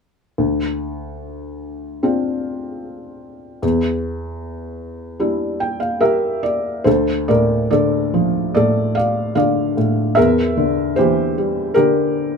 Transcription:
0.38 3.58 D2 soft
2.03 3.58 C4 soft
2.03 3.58 D4 soft
2.03 3.59 F4 soft
3.62 6.82 E2 soft
5.20 6.83 G3 soft
5.20 6.83 D4 soft
5.20 6.83 E4 soft
5.60 5.80 G5 soft
5.80 6.00 F5 medium
6.00 6.83 G4 soft
6.00 6.88 A#4 medium
6.00 6.41 E5 soft
6.43 6.83 D5 soft
6.84 10.12 D2 soft
6.84 7.27 A4 soft
6.84 7.30 C5 medium
7.28 8.54 A2 soft
7.28 7.69 A#4 soft
7.28 7.69 D5 medium
7.71 9.32 D3 soft
7.71 8.52 A4 soft
7.71 8.53 D5 medium
8.14 9.73 F3 soft
8.55 9.76 A2 soft
8.55 8.94 A4 soft
8.55 8.96 D5 medium
8.95 9.34 D5 soft
8.95 9.34 F5 medium
9.35 10.14 D3 soft
9.35 10.13 D5 soft
9.35 10.19 F5 medium
9.77 10.16 A2 soft
10.15 12.38 E2 soft
10.15 10.92 A#4 medium
10.15 10.98 E5 medium
10.57 11.76 D3 soft
10.96 12.38 E3 soft
10.96 11.72 G4 medium
10.96 11.71 C5 medium
11.38 12.38 G3 soft
11.74 12.38 D3 soft
11.74 12.38 G4 medium
11.74 12.38 A#4 medium

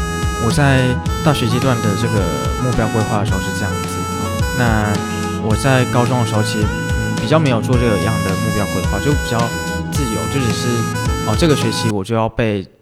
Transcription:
0.00 1.04 E2 medium
0.00 1.06 E2 medium
0.00 2.17 E3 medium
0.00 3.24 E3 medium
0.00 1.04 F#3 medium
0.00 1.37 B3 medium
0.00 0.49 D#4 medium
0.00 1.04 D#4 medium
0.00 0.22 G#4 medium
0.00 0.54 G#4 medium
0.00 11.90 G#5 medium
0.23 0.78 G#4 medium
0.23 kick medium
0.23 closed hi-hat soft
0.50 1.12 D#4 medium
0.50 0.93 B4 medium
0.50 snare medium
0.50 closed hi-hat medium
0.78 2.44 G#4 medium
0.78 closed hi-hat soft
1.06 3.28 A2 medium
1.06 3.26 A2 medium
1.06 3.26 B3 medium
1.06 3.26 C#4 medium
1.06 1.46 A4 medium
1.06 kick medium
1.06 closed hi-hat medium
1.34 1.89 C#4 soft
1.34 closed hi-hat soft
1.50 2.07 G#4 medium
1.62 3.34 B3 medium
1.62 snare loud
1.62 closed hi-hat medium
1.89 2.73 C#4 medium
1.89 closed hi-hat soft
2.05 2.21 B4 medium
2.17 4.39 E3 medium
2.17 2.62 A4 medium
2.17 kick medium
2.17 closed hi-hat medium
2.45 3.00 G#4 medium
2.45 kick loud
2.45 closed hi-hat soft
2.61 2.76 G#4 medium
2.72 3.56 C#4 soft
2.72 3.15 F#4 medium
2.72 snare medium
2.72 closed hi-hat medium
3.00 3.87 G#4 medium
3.00 closed hi-hat medium
3.27 5.48 F#2 medium
3.27 5.51 F#2 medium
3.27 5.48 F#3 medium
3.27 5.48 A3 medium
3.27 5.48 E4 medium
3.27 3.73 B4 medium
3.27 kick medium
3.27 closed hi-hat soft
3.56 4.11 C#4 medium
3.56 closed hi-hat soft
3.72 4.29 A4 medium
3.84 6.06 A3 medium
3.84 snare loud
3.84 closed hi-hat medium
4.12 4.95 C#4 medium
4.12 closed hi-hat soft
4.27 4.40 C#5 medium
4.39 6.61 E3 medium
4.39 4.85 B4 medium
4.39 kick medium
4.39 closed hi-hat medium
4.67 5.23 G#4 medium
4.67 kick medium
4.67 closed hi-hat soft
4.83 4.98 A4 medium
4.95 5.09 B3 medium
4.95 5.37 G#4 medium
4.95 snare medium
4.95 closed hi-hat medium
5.09 5.56 C#4 soft
5.23 6.89 G#4 medium
5.23 closed hi-hat medium
5.50 7.70 A2 medium
5.50 7.73 A2 medium
5.50 11.90 E3 medium
5.50 7.70 B3 medium
5.50 7.70 C#4 medium
5.50 5.95 A4 medium
5.50 kick medium
5.50 closed hi-hat medium
5.78 6.34 C#4 medium
5.78 closed hi-hat soft
5.94 6.10 G#4 medium
6.06 6.34 B3 medium
6.06 6.38 A4 medium
6.06 snare medium
6.06 closed hi-hat medium
6.34 6.48 B3 medium
6.34 6.62 B4 medium
6.34 closed hi-hat soft
6.48 7.16 C#4 soft
6.62 8.04 E3 medium
6.62 7.42 B4 medium
6.62 kick medium
6.62 closed hi-hat medium
6.89 7.45 G#4 medium
6.89 kick medium
6.89 closed hi-hat soft
7.17 7.78 C#4 medium
7.17 snare medium
7.17 closed hi-hat medium
7.45 9.12 G#4 medium
7.45 closed hi-hat medium
7.72 9.93 E2 medium
7.72 9.95 E2 medium
7.72 9.92 F#3 medium
7.72 9.93 D#4 medium
7.72 8.87 C#5 loud
7.72 kick medium
7.72 closed hi-hat medium
8.01 8.55 D#4 medium
8.01 closed hi-hat soft
8.28 10.23 B3 medium
8.28 snare medium
8.28 closed hi-hat medium
8.57 9.39 D#4 medium
8.57 closed hi-hat soft
8.84 11.05 E3 medium
8.84 9.40 B4 medium
8.84 kick medium
8.84 closed hi-hat medium
9.12 9.67 G#4 medium
9.12 kick medium
9.12 closed hi-hat soft
9.39 10.01 D#4 medium
9.39 9.79 B4 medium
9.39 snare medium
9.39 closed hi-hat medium
9.67 11.33 G#4 medium
9.67 closed hi-hat medium
9.95 11.90 A2 medium
9.95 11.90 B3 medium
9.95 11.90 C#4 medium
9.95 10.40 A4 medium
9.95 kick medium
9.95 closed hi-hat medium
10.23 10.37 B3 medium
10.23 closed hi-hat soft
10.37 10.77 C#4 medium
10.37 10.93 G#4 medium
10.50 11.90 B3 medium
10.50 snare medium
10.50 closed hi-hat medium
10.78 11.61 C#4 medium
10.78 closed hi-hat soft
10.94 11.06 B4 medium
11.05 11.90 E3 medium
11.05 11.46 A4 medium
11.05 kick medium
11.05 closed hi-hat medium
11.34 11.89 G#4 medium
11.34 kick medium
11.34 closed hi-hat soft
11.49 11.65 G#4 medium
11.61 11.90 C#4 medium
11.61 11.90 B4 medium
11.61 snare medium
11.61 closed hi-hat medium

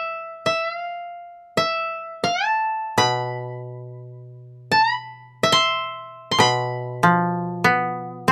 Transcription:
0.00 0.46 E5 medium
0.46 0.72 E5 medium
0.72 1.63 F5 medium
1.57 3.07 E5 medium
2.24 2.47 F5 medium
2.47 3.49 A5 medium
2.98 6.36 B2 soft
2.98 4.67 B5 medium
4.72 4.92 A5 medium
4.92 5.58 B5 medium
5.43 6.93 E5 medium
5.52 6.31 C6 medium
6.31 6.46 C6 medium
6.38 8.31 B2 medium
6.38 8.31 B5 medium
7.03 8.31 F3 soft
7.64 8.31 B3 soft
8.28 8.31 C4 soft

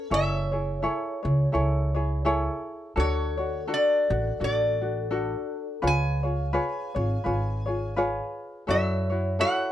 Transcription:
0.00 0.11 C#4 medium
0.00 0.10 A4 medium
0.10 0.85 F#1 medium
0.10 0.53 E4 medium
0.10 0.52 G#4 medium
0.10 0.51 A4 medium
0.10 2.22 C#5 medium
0.10 0.51 C#5 medium
0.10 2.23 E5 medium
0.52 0.81 E4 soft
0.52 0.82 G#4 soft
0.52 0.82 C#5 medium
0.82 1.23 E4 medium
0.82 1.23 G#4 medium
0.82 1.22 A4 medium
0.82 1.22 C#5 medium
1.23 1.44 C#2 loud
1.23 1.52 E4 soft
1.23 1.52 G#4 medium
1.23 1.52 C#5 medium
1.52 2.47 C#2 medium
1.52 1.95 E4 medium
1.52 1.95 G#4 medium
1.52 1.94 A4 medium
1.52 1.93 C#5 medium
1.95 2.24 E4 medium
1.95 2.24 G#4 medium
1.95 2.24 C#5 medium
2.25 2.96 E4 medium
2.25 2.96 G#4 loud
2.25 2.96 A4 medium
2.25 2.95 C#5 loud
2.96 3.71 D2 loud
2.96 3.38 D4 medium
2.96 3.38 F#4 medium
2.96 3.38 A4 medium
2.96 3.65 A4 medium
2.96 3.36 C#5 medium
2.96 3.72 C#5 medium
3.37 3.67 D4 soft
3.37 3.68 F#4 soft
3.37 3.67 C#5 medium
3.67 4.09 D4 medium
3.67 4.09 F#4 medium
3.67 4.09 A4 medium
3.67 4.36 A4 medium
3.74 4.43 D5 medium
4.10 4.30 A1 loud
4.10 4.39 D4 soft
4.10 4.40 F#4 medium
4.40 5.34 A1 medium
4.40 4.80 D4 medium
4.40 4.80 F#4 medium
4.40 4.81 A4 medium
4.40 5.79 A4 medium
4.44 5.81 D5 medium
4.81 5.10 D4 soft
4.81 5.11 F#4 medium
5.11 5.82 D4 medium
5.11 5.82 F#4 medium
5.11 5.82 A4 medium
5.82 6.57 C#2 medium
5.82 6.24 F4 medium
5.82 6.23 G#4 medium
5.82 6.24 B4 medium
5.82 6.22 C#5 medium
5.82 7.94 F5 medium
5.87 7.95 G#5 medium
6.23 6.52 F4 soft
6.23 6.53 G#4 soft
6.23 6.53 C#5 soft
6.53 6.95 F4 medium
6.53 6.95 G#4 medium
6.53 6.95 B4 medium
6.53 6.93 C#5 medium
6.95 7.15 G#1 loud
6.95 7.23 F4 soft
6.95 7.24 G#4 medium
6.95 7.25 C#5 medium
7.24 8.19 G#1 medium
7.24 7.67 F4 medium
7.24 7.66 G#4 medium
7.24 7.66 B4 medium
7.24 7.65 C#5 medium
7.66 7.96 F4 soft
7.66 7.96 G#4 soft
7.66 7.96 C#5 medium
7.96 8.68 F4 medium
7.96 8.67 G#4 medium
7.96 8.68 B4 medium
7.96 8.67 C#5 medium
8.67 9.42 F#2 medium
8.67 9.10 E4 medium
8.67 9.10 F#4 medium
8.67 9.09 A4 medium
8.67 9.35 C#5 medium
8.67 9.08 C#5 medium
8.67 9.43 E5 medium
9.10 9.39 E4 soft
9.10 9.39 F#4 soft
9.10 9.39 C#5 medium
9.39 9.72 E4 medium
9.39 9.72 F#4 medium
9.39 9.72 A4 medium
9.39 9.72 C#5 medium
9.39 9.72 F#5 loud

